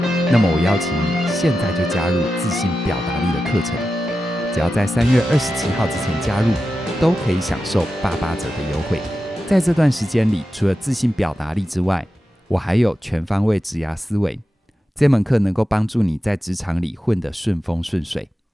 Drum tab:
CC |----------------|----------------|x---------------|----------------|
RD |----------------|----------------|--x-x-x-x-x-x-x-|x-x-x-x-x-x-x-x-|
SD |----------------|----------------|-o--o-------o---|-o--o-------o---|
T1 |----------------|----------------|----------------|----------------|
T2 |----------------|----------------|----------------|----------------|
BD |----------------|----------------|o-------o-o-----|o-------o-o---o-|

CC |----------------|----------------|
RD |x-x-x-x-x-x-x-x-|x-x-x-x-x-x-----|
SD |-o--o-------o--o|-o--o-----------|
T1 |----------------|------------o---|
T2 |----------------|--------------o-|
BD |--------o-o---o-|------o-o-o----o|